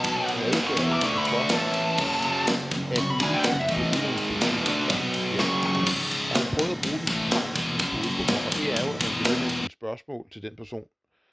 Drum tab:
CC |----------------|x---------------|----------------|x---------------|
RD |x-x-x-x-x-x-x-x-|--x-x-x-x-x-x-x-|x-x-x-x-x-x-----|--x-x-x-x-x-x-x-|
SD |----o-------o---|----o-------o---|----o-------o---|----o-------o---|
T2 |----------------|----------------|--------------o-|----------------|
FT |----------------|----------------|---------------o|----------------|
BD |o-----o-o-------|o-----o-o-o---o-|o-----o-o-------|o-----o-o-o---o-|

CC |----------------|
RD |x-x-x-x-x-x-x-x-|
SD |----o-------o---|
T2 |----------------|
FT |----------------|
BD |o-----o-o-o-----|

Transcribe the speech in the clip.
redegørelse for, at min syn på udlændingepolitik var helt forkerte. Og han prøvede at bruge den sokratiske metode på mig, og det er jo, at man bliver ved med at stille spørgsmål til den person,